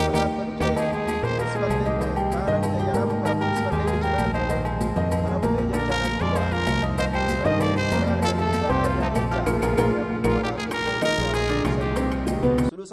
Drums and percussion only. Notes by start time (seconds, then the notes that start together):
0.14 low bongo, high conga, high timbale, claves, maracas
0.60 low bongo, high conga, high timbale, claves, maracas
0.76 cowbell, low agogo, maracas
0.92 high conga, low agogo, maracas
1.07 cowbell, high conga, low agogo, maracas
1.24 maracas
1.39 cowbell, high conga, low agogo, maracas
1.55 high conga, maracas
1.70 cowbell, high conga, low timbale, low agogo, maracas
1.85 cowbell, low agogo, maracas
2.01 cowbell, high conga, maracas
2.16 high conga, low agogo, maracas
2.32 cowbell, high conga, low agogo, maracas
2.47 cowbell, maracas
2.63 cowbell, high conga, low conga, low agogo, maracas
2.79 high conga, maracas
2.94 cowbell, high conga, low agogo, maracas
3.10 cowbell, high conga, low agogo, maracas
3.25 cowbell, high conga, low agogo, maracas
3.41 high conga, low agogo, maracas
3.56 cowbell, high conga, low agogo, maracas
3.72 high conga, maracas
3.87 cowbell, high conga, low agogo, maracas
4.03 high conga, maracas
4.18 cowbell, high conga, low agogo, maracas
4.34 cowbell, low agogo, maracas
4.50 cowbell, high conga, maracas
4.65 high conga, low agogo, maracas
4.81 cowbell, high conga, low agogo, maracas
4.96 cowbell, high conga, maracas
5.11 cowbell, high conga, low conga, low agogo, maracas
5.27 high conga, low conga, maracas
5.42 cowbell, high conga, low timbale, low agogo, maracas
5.58 cowbell, low agogo, maracas
5.73 cowbell, high conga, low agogo, claves, maracas
5.89 high conga, low agogo, maracas
6.04 cowbell, high conga, low agogo, claves, maracas
6.20 high conga, maracas
6.35 cowbell, high conga, low agogo, maracas
6.51 high conga, maracas
6.67 cowbell, high conga, low timbale, low agogo, claves, maracas
6.82 cowbell, low agogo, maracas
6.98 cowbell, high conga, maracas
7.13 high conga, low agogo, claves, maracas
7.28 cowbell, high conga, low agogo, maracas
7.45 cowbell, high conga, maracas
7.60 cowbell, high conga, low conga, low agogo, claves, maracas
7.76 high conga, maracas
7.91 cowbell, high conga, low timbale, low agogo, maracas
8.07 cowbell, high conga, low agogo, maracas
8.22 cowbell, high conga, low agogo, claves, maracas
8.38 high conga, low agogo, maracas
8.53 cowbell, high conga, low agogo, claves, maracas
8.69 high conga, maracas
8.84 cowbell, high conga, low agogo, maracas
9.00 high conga, maracas
9.15 cowbell, high conga, low timbale, low agogo, claves, maracas
9.31 cowbell, low agogo, maracas
9.46 cowbell, high conga, high timbale, claves, maracas
9.62 cowbell, high conga, high timbale, claves, maracas
9.77 cowbell, high conga, high timbale, claves, maracas
10.24 cowbell, high conga, high timbale, claves, maracas
10.71 high bongo, high conga, high timbale, claves, maracas
10.86 high conga, high timbale, maracas
11.02 high bongo, high conga, high timbale, claves, maracas
11.18 maracas
11.34 high bongo, high conga, high timbale, maracas
11.49 high conga, high timbale, maracas
11.65 high bongo, low bongo, high conga, high timbale, low timbale, claves, maracas
11.80 high conga, maracas
11.96 high bongo, high conga, high timbale, maracas
12.11 high conga, high timbale, claves, maracas
12.27 high bongo, high conga, high timbale, maracas
12.42 high bongo, high conga, maracas
12.58 high bongo, high conga, low conga, high timbale, claves, maracas